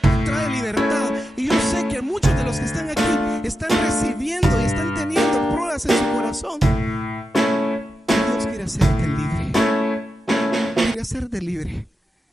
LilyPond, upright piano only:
\new Staff \with { instrumentName = "Upright piano" } { \time 3/4 \tempo 4 = 82 a,4 <a cis' e'>8 r8 <a cis' e'>8 r8 | d,4 <a d' f'>8 r8 <a d' f'>8 r8 | g,4 <bes d' g'>8 r8 <bes d' g'>8 r8 | a,4 <a cis' e'>8 r8 <a cis' e'>8 r8 |
a,4 <a cis' e'>8 r8 <a cis' e'>8 r8 | }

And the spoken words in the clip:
Trae libertad. Y yo sé que muchos de los que están aquí están recibiendo y están teniendo pruebas en su corazón. Y Dios quiere hacerte libre. Quiere hacerte libre.